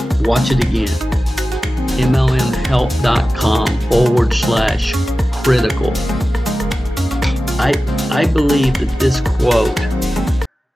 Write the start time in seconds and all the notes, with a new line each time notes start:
0.10 D#4 G#4 C5 G#5, kick, shaker
0.25 G#1, cross-stick, shaker
0.35 D#3 F#3 G#3 A#3 C4, open hi-hat, shaker
0.50 D#1, cross-stick, snare, closed hi-hat, shaker
0.61 C4, finger snap, kick, snare, shaker
0.75 snare, closed hi-hat, shaker
0.87 D#2, open hi-hat, shaker
1.01 G#1 D#4, closed hi-hat, shaker
1.12 kick, cross-stick, shaker
1.26 snare, open hi-hat, shaker
1.37 F#4, finger snap, open hi-hat, shaker
1.52 F#4, snare, closed hi-hat, shaker
1.62 D#3 F#3 A#3 D#4 G#4, finger snap, kick, snare, shaker
1.76 D#3 F#3 A#3 C4, closed hi-hat, shaker
1.88 D#1, snare, open hi-hat, shaker
2.02 G#1 D#3 F#3 G#3 A#3 C4, snare, closed hi-hat, shaker
2.14 kick, shaker
2.28 G#1, cross-stick, snare, closed hi-hat, shaker
2.38 D#3 F#3 G#3 A#3 F4, snare, open hi-hat, shaker
2.53 D#1, cross-stick, closed hi-hat, shaker
2.64 C4, finger snap, kick, snare, shaker
2.79 closed hi-hat, shaker
2.90 D#2, open hi-hat, shaker
3.04 G#1 D#4, snare, closed hi-hat, shaker
3.15 D#3 F#3 A#3 C4, finger snap, kick, cross-stick, shaker
3.30 closed hi-hat, shaker
3.41 D#2 D#4, open hi-hat, shaker
3.55 F#1 D#3 F#3 G#3 A#3 D#4, closed hi-hat, shaker
3.66 G#3, finger snap, kick, snare, shaker
3.81 closed hi-hat, shaker
3.91 D#1 C#3 F3 G#3 A#3, open hi-hat, shaker
4.06 G#3, closed hi-hat, shaker
4.17 A#3 A#4 F5, kick, shaker
4.31 A#1, cross-stick, shaker
4.42 C#3 F3 G#3 C4, open hi-hat, shaker
4.57 F1, cross-stick, snare, closed hi-hat, shaker
4.68 A#3, finger snap, kick, snare, shaker
4.82 snare, closed hi-hat, shaker
4.93 F2 C#4, open hi-hat, shaker
5.08 A#1 C#4, closed hi-hat, shaker
5.19 kick, cross-stick, shaker
5.32 snare, open hi-hat, shaker
5.44 F4, finger snap, open hi-hat, shaker
5.58 F4, snare, closed hi-hat, shaker
5.69 C#3 F3 G#3 C#4 G#4, finger snap, kick, snare, shaker
5.83 C#3 F3 G#3 C4, closed hi-hat, shaker
5.95 F1, open hi-hat, shaker
6.09 A#1 C#3 F3 G#3 C4, closed hi-hat, shaker
6.20 kick, shaker
6.34 A#1, cross-stick, snare, shaker
6.45 C#3 F3 G#3 D#4, open hi-hat, shaker
6.60 F1, cross-stick, closed hi-hat, shaker
6.71 A#3, finger snap, kick, snare, shaker
6.85 closed hi-hat, shaker
6.97 F2 C#4, open hi-hat, shaker
7.11 A#1 C#4, snare, closed hi-hat, shaker
7.21 C#3 F3 G#3 C4, finger snap, kick, cross-stick, shaker
7.36 closed hi-hat, shaker
7.48 F4, open hi-hat, shaker
7.62 F4, closed hi-hat, shaker
7.73 G#4, finger snap, kick, shaker
7.87 C#3 F3 G#3 C4, snare, closed hi-hat, shaker
7.98 snare, open hi-hat, shaker
8.13 G#3, snare, closed hi-hat, shaker
8.24 D#4 C5 F#5, kick, shaker
8.38 G#1, cross-stick, shaker
8.49 D#3 F#3 G#3 A#3 C4, open hi-hat, shaker
8.63 D#1, cross-stick, snare, closed hi-hat, shaker
8.74 C4, finger snap, kick, snare, shaker
8.89 snare, closed hi-hat, shaker
9.00 D#2 D#4, open hi-hat, shaker
9.14 G#1 D#4, closed hi-hat, shaker
9.26 kick, cross-stick, shaker
9.40 snare, open hi-hat, shaker
9.51 F#4, finger snap, open hi-hat, shaker
9.65 F#4, snare, closed hi-hat, shaker
9.76 D#3 F#3 A#3 D#4 G#4, finger snap, kick, snare, shaker
9.90 D#3 F#3 A#3 C4, closed hi-hat, shaker
10.02 D#1, open hi-hat, shaker
10.15 G#1 D#3 F#3 G#3 A#3 C4, closed hi-hat, shaker
10.27 F5, kick, shaker
10.41 G#1, cross-stick, snare, closed hi-hat, shaker